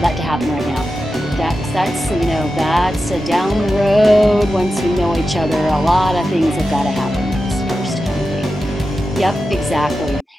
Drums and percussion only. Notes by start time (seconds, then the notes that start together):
0.04 kick, snare
0.41 snare
0.60 snare
0.76 kick, crash
0.96 crash
1.14 snare, crash
1.32 kick, crash
1.50 kick, crash
1.68 crash
1.86 snare, crash
2.04 kick, crash
2.23 kick, crash
2.41 crash
2.59 snare, crash
2.76 kick, crash
2.94 kick, crash
3.13 crash
3.31 snare, crash
3.50 kick, crash
3.69 kick, crash
3.87 crash
4.04 snare, crash
4.22 kick, crash
4.40 kick, crash
4.60 crash
4.77 snare, crash
4.96 kick, crash
5.15 kick, crash
5.33 crash
5.51 snare, crash
5.69 kick, crash
5.87 kick, crash
6.05 crash
6.23 snare
6.41 snare
6.59 kick, crash
6.78 crash
6.96 snare, crash
7.14 kick, crash
7.32 kick, crash
7.51 kick, crash
7.69 snare, crash
7.88 crash
8.06 kick, crash
8.25 crash
8.43 snare, crash
8.61 kick, crash
8.80 kick, crash
8.98 kick, crash
9.16 snare, crash
9.36 crash
9.53 kick, crash
9.72 crash
9.90 snare, crash
10.08 kick, crash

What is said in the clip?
that to happen right now. That's that's you know that's down the road. Once we know each other, a lot of things have got to happen first, kind of thing. Yep, exactly.